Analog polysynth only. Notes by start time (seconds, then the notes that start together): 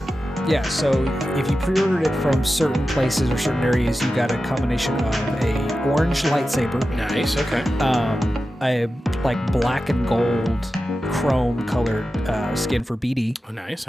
0.08 A#3 C#4 F#4 A#4
0.22 A#3 C#4 F#4 A#4
0.92 A#3 C#4 F#4 A#4
2.05 B3 D#4 F#4 G#4
2.61 B3 D#4 F#4 G#4
3.17 B3 D#4 F#4 G#4
4.57 B3 C#4 E4 G#4
4.71 B3 C#4 E4 A#4
5.41 B3 C#4 E4 G#4
6.81 B3 D#4 F#4 G#4
7.09 B3 D#4 F#4 G#4
7.65 B3 D#4 F#4 G#4
9.05 A#3 C#4 F#4 A#4
9.48 A#3 C#4 F#4 G#4
9.90 A#3 C#4 F#4 A#4
10.88 A#3 C#4 F#4 A#4
11.02 B3 D#4 F#4 G#4
11.72 B3 D#4 F#4 G#4
12.14 B3 D#4 F#4 A#4